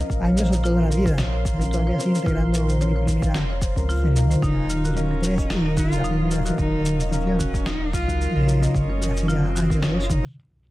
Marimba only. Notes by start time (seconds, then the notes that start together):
0.25 C#5
0.37 C5
0.64 F4
0.91 A#4
1.06 C5
1.18 C#5
1.33 C#5
1.60 F5
1.87 C#5
1.99 C5
2.27 F4
2.54 A#4
2.68 C5
2.81 C#5
2.96 C#5
3.23 F5
3.50 C#5
3.62 C5
3.89 F4
4.16 A#4
4.30 C5
4.43 D#4
4.70 F4
4.85 F#4
4.97 A#4
5.11 A#4
5.38 D#5
5.65 A#4
5.77 F#4
6.04 D#4
6.31 F4
6.46 F#4
6.58 A#4
6.73 A#4
7.00 D#5
7.27 A#4
7.39 F#4
7.66 D#4
7.94 F4
8.08 F#4
8.21 A#4
8.36 A#4
8.63 D#5
8.89 C#5
9.02 A#4
9.28 F4
9.55 F#4
9.70 A#4
9.82 C#5
9.97 C#5